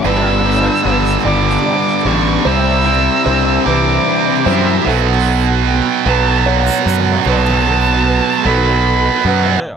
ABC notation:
X:1
M:6/8
L:1/8
Q:3/8=50
K:Bm
V:1 name="Violin"
e'3 d'2 c' | e'3 d'2 e | f2 g a f2 | a3 b2 f |]
V:2 name="Felt piano"
B2 z d d2 | =c2 c B2 c | A2 z B c2 | B2 B A2 B |]
V:3 name="Clean electric guitar"
G,, D B, D, B, D | =C, E D E, D E | z6 | z6 |]
V:4 name="Overdriven electric guitar" clef=bass
[G,,D,G,B,D] [G,,D,G,B,D] [G,,D,G,B,D] [G,,D,G,B,D]2 [G,,D,G,B,D] | [=C,G,=CE] [C,G,CE] [C,G,CE] [C,G,CE]2 [C,G,CE] | z6 | z6 |]
V:5 name="Distorted electric guitar" clef=bass
[G,,D,G,] [G,,D,G,] [G,,D,G,] [G,,D,G,]2 [G,,D,G,] | [=C,G,=C] [C,G,C] [C,G,C] [C,G,C]2 [C,G,C] | [B,,F,B,]3 [B,,F,B,]3 | [B,,F,B,]3 [B,,F,B,]3 |]
V:6 name="Picked electric bass" clef=bass
G,,,2 G,,, G,,, z A,,, | =C,,2 C,, C,, z F,, | B,,,3 B,,,2 F,, | B,,,3 B,,,2 F,, |]